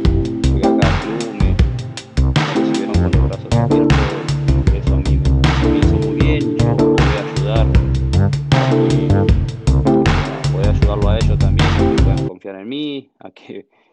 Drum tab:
HH |xxxxxxxxxxxxxxxx|xxxxxxxxxxxxxxxx|xxxxxxxxxxxxxxxx|xxxxxxxxxxxxxxxx|
SD |----o-------o---|----o-------o---|----o-------o---|----o-------o---|
CG |----------------|o-oo--ooo-ooo-oo|o-ooo-ooo-ooo-oo|o-ooo-ooo-ooo-oo|
BD |o------oo-------|o-------o-----o-|o------oo-------|o-------o-----o-|